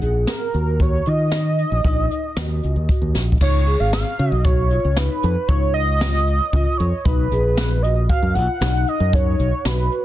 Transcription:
0.01 0.25 A#1 medium
0.01 0.34 G#4 medium
0.01 closed hi-hat medium
0.27 0.83 A#4 medium
0.27 snare loud
0.27 closed hi-hat medium
0.54 1.00 D#2 medium
0.54 0.70 F#4 medium
0.54 closed hi-hat soft
0.79 0.96 F#4 medium
0.79 1.10 C#5 medium
0.79 kick medium
0.79 closed hi-hat medium
1.05 1.63 D#3 medium
1.05 1.23 F4 medium
1.05 3.16 D#5 loud
1.05 closed hi-hat medium
1.32 1.65 D#4 medium
1.32 snare medium
1.32 closed hi-hat medium
1.58 closed hi-hat soft
1.72 1.83 A#1 medium
1.84 2.07 A#1 medium
1.84 2.17 D#4 medium
1.84 kick medium
1.84 closed hi-hat medium
2.11 closed hi-hat medium
2.37 2.59 D#2 medium
2.37 2.69 F#4 medium
2.37 snare loud
2.37 closed hi-hat medium
2.63 2.75 C#2 medium
2.63 closed hi-hat soft
2.76 2.87 D#2 medium
2.89 3.21 F#4 medium
2.89 kick medium
2.89 closed hi-hat medium
3.02 3.13 D#2 medium
3.15 3.38 A#1 medium
3.15 snare soft
3.32 kick medium
3.41 3.75 C#2 medium
3.41 3.57 D#4 medium
3.41 3.81 C#5 medium
3.41 kick loud
3.41 crash medium
3.67 3.99 G#4 medium
3.67 closed hi-hat medium
3.80 4.03 G#1 medium
3.80 3.93 F5 medium
3.93 4.32 F5 medium
3.93 snare loud
3.93 closed hi-hat medium
4.19 4.31 C#3 medium
4.19 4.35 F#4 medium
4.19 closed hi-hat medium
4.32 4.77 B1 medium
4.32 4.45 D#5 medium
4.44 4.61 F#4 medium
4.44 4.99 C#5 medium
4.44 kick loud
4.44 closed hi-hat medium
4.70 4.87 F4 medium
4.70 closed hi-hat medium
4.85 5.07 C#2 medium
4.96 5.29 D#4 medium
4.96 5.50 B4 medium
4.96 snare medium
4.96 closed hi-hat medium
5.23 5.35 F2 medium
5.23 closed hi-hat medium
5.48 6.39 C#2 medium
5.48 5.81 D#4 medium
5.48 5.73 C#5 medium
5.48 kick medium
5.48 closed hi-hat medium
5.74 6.79 D#5 loud
5.74 closed hi-hat medium
6.01 6.34 F4 medium
6.01 snare loud
6.01 closed hi-hat medium
6.27 closed hi-hat medium
6.53 6.65 C#2 medium
6.53 6.86 F4 medium
6.53 kick medium
6.53 closed hi-hat medium
6.77 6.91 F2 medium
6.77 7.06 C#5 medium
6.77 closed hi-hat medium
7.05 7.28 B1 medium
7.05 7.22 D#4 medium
7.05 7.84 B4 medium
7.05 kick loud
7.05 closed hi-hat medium
7.32 8.10 A#1 medium
7.32 7.64 G#4 medium
7.32 closed hi-hat medium
7.57 snare loud
7.57 closed hi-hat medium
7.82 8.00 F#4 medium
7.82 8.09 D#5 medium
7.82 closed hi-hat soft
8.09 8.26 F#4 medium
8.09 8.36 F5 medium
8.09 kick medium
8.09 closed hi-hat medium
8.23 8.37 F#2 medium
8.34 8.47 B1 medium
8.34 8.51 F4 medium
8.34 8.90 F#5 loud
8.34 closed hi-hat medium
8.61 8.84 B1 medium
8.61 8.94 D#4 medium
8.61 snare loud
8.61 closed hi-hat medium
8.87 9.15 D#5 loud
8.87 closed hi-hat medium
9.00 9.34 F#2 medium
9.13 9.46 D#4 medium
9.13 9.68 C#5 loud
9.13 kick loud
9.13 closed hi-hat medium
9.39 9.51 B1 medium
9.39 closed hi-hat medium
9.65 9.88 B1 medium
9.65 9.98 F#4 medium
9.65 10.04 B4 medium
9.65 snare loud
9.65 closed hi-hat medium
9.92 closed hi-hat soft

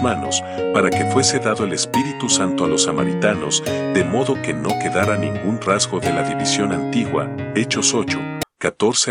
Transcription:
0.00 0.92 F#2 medium
0.00 0.24 C#4 medium
0.00 0.91 F#5 medium
0.25 1.90 C#4 soft
0.58 1.90 A#4 medium
0.92 1.26 G#2 medium
0.92 1.56 F#5 medium
1.27 1.59 A#2 medium
1.60 1.94 B2 medium
1.94 2.97 C#3 medium
1.94 3.66 A#5 medium
2.31 3.96 C#4 soft
2.65 3.96 A#4 medium
2.98 3.31 F3 medium
3.34 3.66 D#3 medium
3.66 4.00 C#3 medium
3.66 4.63 D#5 medium
4.00 4.99 B2 medium
4.35 6.05 D#4 medium
4.67 5.99 G#4 medium
4.67 5.03 F#5 medium
5.00 5.34 G#2 medium
5.00 6.05 D#5 medium
5.35 5.69 A#2 medium
5.69 6.03 B2 medium
6.02 7.72 C#3 medium
6.02 7.36 F5 medium
6.39 8.04 D#4 soft
6.72 8.03 G#4 medium
7.05 7.38 A#2 medium
7.38 7.73 B2 medium
7.73 8.07 C#3 medium
8.08 8.43 D#3 medium

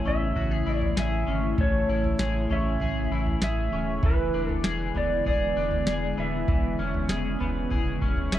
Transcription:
0.00 4.00 C#3 medium
0.00 4.00 E3 medium
0.00 1.57 A3 medium
0.00 3.99 A3 medium
0.00 0.66 E4 medium
0.00 8.38 E4 medium
0.00 0.36 G#4 medium
0.05 0.32 A1 medium
0.05 1.26 C#4 medium
0.05 0.74 E5 medium
0.05 floor tom medium
0.36 0.63 A1 loud
0.36 0.51 F#4 medium
0.36 kick medium
0.36 floor tom soft
0.51 0.95 G#4 medium
0.66 0.94 A1 medium
0.66 1.89 E4 medium
0.74 0.99 D5 medium
0.82 floor tom medium
0.97 1.24 A1 loud
0.97 2.19 G#4 medium
0.97 1.61 E5 medium
0.97 snare loud
1.28 1.55 G#1 medium
1.28 2.49 C#4 medium
1.58 1.85 A1 loud
1.58 4.03 A3 medium
1.58 2.54 C#5 medium
1.58 kick loud
1.58 floor tom medium
1.89 2.16 A1 medium
1.89 3.11 E4 medium
2.04 floor tom medium
2.19 2.47 A1 loud
2.19 2.81 G#4 medium
2.19 snare loud
2.50 2.77 A1 medium
2.50 3.72 C#4 medium
2.50 3.43 E5 medium
2.50 floor tom medium
2.80 3.08 A1 medium
2.80 3.42 G#4 medium
2.80 kick medium
2.80 floor tom medium
3.11 3.38 A1 medium
3.11 4.33 E4 soft
3.26 floor tom medium
3.42 3.69 A1 medium
3.42 4.37 G#4 medium
3.42 4.06 E5 medium
3.42 snare loud
3.72 4.00 D1 medium
3.72 4.09 C#4 medium
4.03 4.30 E1 loud
4.03 6.46 D3 medium
4.03 6.48 E3 medium
4.03 8.38 G#3 medium
4.03 8.38 B3 medium
4.03 4.49 B4 medium
4.03 kick loud
4.03 floor tom loud
4.34 4.61 E1 medium
4.34 5.55 D4 medium
4.49 4.62 A4 medium
4.49 floor tom medium
4.64 4.91 E1 loud
4.64 5.26 G#4 medium
4.64 snare loud
4.95 5.22 E1 medium
4.95 6.17 B3 medium
4.95 5.27 D5 medium
4.95 floor tom medium
5.25 5.53 E1 medium
5.25 5.87 G#4 medium
5.25 6.20 D5 medium
5.25 kick medium
5.25 floor tom soft
5.56 5.83 E1 medium
5.56 6.55 D4 medium
5.71 floor tom medium
5.87 6.14 E1 loud
5.87 7.09 G#4 medium
5.87 snare medium
6.18 6.45 D1 medium
6.18 6.82 B3 medium
6.18 8.29 E5 medium
6.48 6.75 E1 loud
6.48 8.38 C#3 medium
6.48 8.38 E3 medium
6.48 kick loud
6.48 floor tom loud
6.79 7.06 E1 medium
6.79 8.00 C#4 medium
6.94 floor tom medium
7.09 7.36 E1 loud
7.09 7.70 G#4 medium
7.09 snare medium
7.40 7.67 E1 loud
7.40 8.38 B3 medium
7.40 floor tom soft
7.71 7.98 E1 loud
7.71 8.31 G#4 medium
7.71 kick medium
7.71 floor tom soft
8.01 8.28 E1 medium
8.01 8.38 C#4 medium
8.01 kick medium
8.17 floor tom medium
8.32 8.38 E1 loud
8.32 8.38 G#4 medium
8.32 8.38 E5 medium
8.32 snare loud

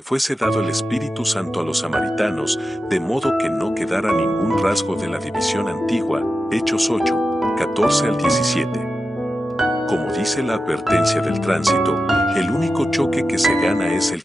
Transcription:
0.43 4.49 A2 soft
0.43 1.90 C#5 soft
0.43 1.94 C#6 medium
0.93 1.75 A3 soft
1.46 2.22 B3 soft
1.93 2.66 E4 soft
1.93 3.21 F#5 soft
1.93 3.24 F#6 medium
2.41 3.08 F#4 soft
2.83 3.51 A4 soft
3.23 3.94 E4 soft
3.23 4.06 E5 soft
3.23 4.10 E6 medium
3.68 4.36 A3 soft
4.09 4.53 E3 soft
4.09 4.49 C#5 soft
4.09 4.52 C#6 medium
4.50 8.23 G2 soft
4.50 5.32 B4 soft
4.50 5.35 B5 medium
4.96 5.62 A3 soft
5.35 6.04 B3 soft
5.35 6.98 A4 soft
5.35 7.01 A5 medium
5.80 6.46 E4 soft
6.21 6.86 G4 soft
6.61 7.27 E4 soft
7.00 7.69 B3 soft
7.00 7.40 G4 soft
7.00 7.42 G5 medium
7.42 8.10 A3 soft
7.42 7.82 B4 soft
7.42 7.84 B5 medium
7.83 8.27 D3 soft
7.83 8.23 D5 medium
7.83 8.26 D6 medium
8.24 10.83 B2 soft
8.24 9.57 C#5 medium
8.24 9.60 C#6 medium
8.72 9.44 A3 soft
9.16 9.88 B3 soft
9.59 10.30 D#4 soft
9.59 10.83 F#5 medium
9.59 10.86 F#6 medium
10.07 10.72 G#4 soft
10.49 10.88 A4 soft
10.87 12.07 A2 soft
10.87 11.65 E5 medium
10.87 11.68 E6 medium
11.29 11.94 G3 soft
11.67 12.06 C#4 soft
11.67 12.06 F#4 soft
11.67 12.06 C#5 medium
11.67 12.09 C#6 medium
12.09 14.14 G2 soft
12.09 13.41 F5 medium
12.09 13.45 F6 medium
12.54 13.28 E3 soft
13.01 13.71 B3 soft
13.44 14.12 D4 soft
13.44 14.14 B5 medium
13.44 14.14 B6 medium
13.89 14.14 A4 soft

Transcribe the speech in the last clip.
fuese dado el Espíritu Santo a los samaritanos, de modo que no quedara ningún rasgo de la división antigua, Hechos 8, 14 al 17. Como dice la advertencia del tránsito, el único choque que se gana es el